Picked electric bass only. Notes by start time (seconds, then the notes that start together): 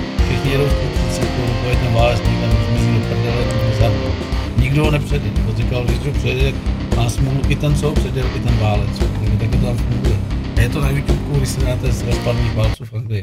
0.19 F1
0.45 F1
0.70 F1
0.96 F1
1.21 D#1
1.47 F1
1.73 F1
1.99 F1
2.25 A#1
2.52 F1
2.78 A#1
3.03 A#1
3.29 C1
3.55 C1
3.80 C1
4.33 C1
4.58 C1
4.84 G1
5.10 C1
5.36 G1
5.62 C1
5.88 C1
6.14 C1
6.40 C1
6.66 C1
6.92 G1
7.18 C1
7.44 G1
7.70 C1
7.96 C1
8.23 C#1
8.49 C1
8.75 C1
9.01 G1
9.27 C1
9.53 G1
9.79 C1
10.05 C1
10.31 C1
10.57 C1
10.83 C1
11.09 G1
11.35 C1
11.60 G1
11.86 C1
12.12 A#1
12.38 D#1
12.64 C1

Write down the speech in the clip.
Všichni jedou v té 30 dokud ten válec někam zmizí do prdele nebo nezahne. Vole. Nikdo ho nepředje. To říkal, když ho předje, tak má smůlu i ten, co ho předjel, i ten válec. Tak, tak to tam funguje. A je to na YouTube, když si dáte z rozpadných válců v Anglii.